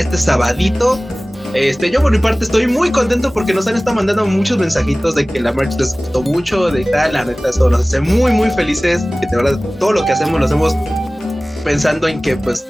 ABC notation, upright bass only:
X:1
M:4/4
L:1/8
Q:1/4=172
K:Dmix
V:1 name="Upright bass" clef=bass
D,,3 D,,2 A,,, G,,,2- | G,,,3 D,,3 D,,2- | D,,3 F,,3 G,,2- | G,,3 D,,3 D,,2- |
D,,3 A,,,2 A,,, G,,,2- | G,,,3 D,,3 D,,2- | D,,3 F,,2 F,, G,,2- | G,,3 D,,3 D,,2- |
D,,3 A,,,2 A,,, G,,,2 |]